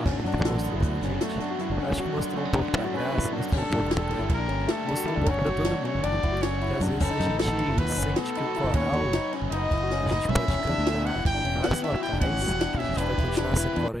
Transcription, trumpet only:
X:1
M:9/8
L:1/8
Q:3/8=104
K:Bm
V:1 name="Trumpet"
z8 z | z6 B2 z | A2 A2 _B2 A3 | c3 c d2 c2 z |
A2 A2 B2 A3 | c3 z ^d4 e- | e3 f g2 f e g | f3 e B2 B3 |]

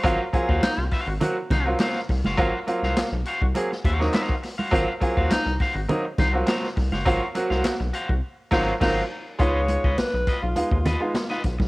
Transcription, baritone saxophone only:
X:1
M:4/4
L:1/16
Q:1/4=103
K:Abmix
V:1 name="Baritone saxophone"
z2 A G E2 z4 E z4 z | z16 | z2 A G E2 z4 E z4 z | z8 z2 E2 E2 z2 |
z16 |]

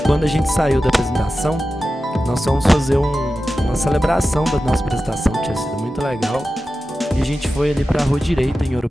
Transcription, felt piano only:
X:1
M:4/4
L:1/8
Q:1/4=136
K:Em
V:1 name="Felt piano"
[D,G,EB]6 [D,G,EB]2 | [C,A,Ec]8 | [D,G,EB]4- [D,G,EB] [D,G,EB]3 | [D,A,FB]6- [D,A,FB] [D,A,FB] |
z8 |]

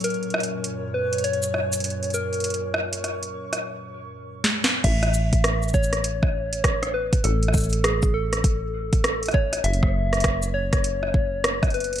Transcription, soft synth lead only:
X:1
M:4/4
L:1/8
Q:"Swing 16ths" 1/4=100
K:A
V:1 name="Soft synth lead"
^A3 B c3 A- | ^A4 z4 | e3 c4 B | A2 G A4 c |
e3 c4 B |]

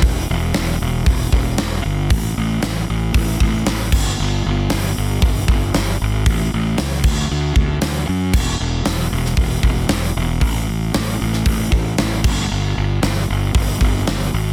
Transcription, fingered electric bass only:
X:1
M:4/4
L:1/8
Q:1/4=115
K:Dmix
V:1 name="Fingered electric bass" clef=bass
E,,, E,,, E,,, E,,, E,,, E,,, E,,, G,,, | A,,, A,,, A,,, A,,, A,,, A,,, A,,, G,,, | G,,, G,,, G,,, G,,, G,,, G,,, G,,, ^G,,, | A,,, A,,, ^C,, D,, D,, D,, D,, F,, |
E,,, E,,, E,,, E,,, E,,, E,,, E,,, E,,, | A,,, A,,, A,,, A,,, A,,, A,,, A,,, G,,, | G,,, G,,, G,,, G,,, G,,, G,,, G,,, ^G,,, |]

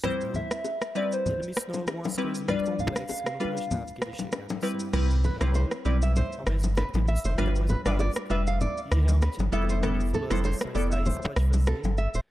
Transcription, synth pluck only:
X:1
M:4/4
L:1/16
Q:"Swing 16ths" 1/4=98
K:C
V:1 name="Synth pluck"
[G,CEc]4 z2 [G,CEB] z6 z [G,CEB] z | [G,DFB]4 z2 [G,DFB] z6 z [G,CEB] z | [G,CEB] z2 [G,CEB]3 [G,CEB]2 z8 | [G,DFB] z2 [G,DFB]3 [G,DFB]2 z6 [G,B,EA]2 |
[G,B,EA] z2 [G,B,EA]3 [G,B,EA]2 z8 |]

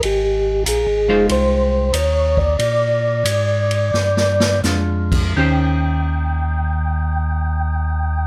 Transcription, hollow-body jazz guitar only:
X:1
M:4/4
L:1/8
Q:"Swing" 1/4=87
K:Ebmix
V:1 name="Hollow-body jazz guitar"
z3 [A,EFc]3 z2 | z6 [A,=DF]2 | [E,DGc]8 |]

